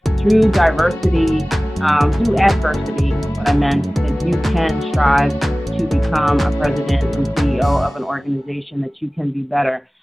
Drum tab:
CC |----------------|----------------|----------------|--------------x-|
HH |xxxxxxxxx-xxx-xx|xxxxxxxxx-xxx-xx|xxxxxxxxx-xxx-xx|xxxxxxxxxxxxx---|
CP |----x-------x---|-x--x-------x---|----x-------x---|-x--x-------x---|
BD |o--oo---o---o---|o--oo---o---o---|o--oo---o---o---|o--oo---o---o-o-|

CC |----------------|
HH |----------------|
CP |----------------|
BD |----------------|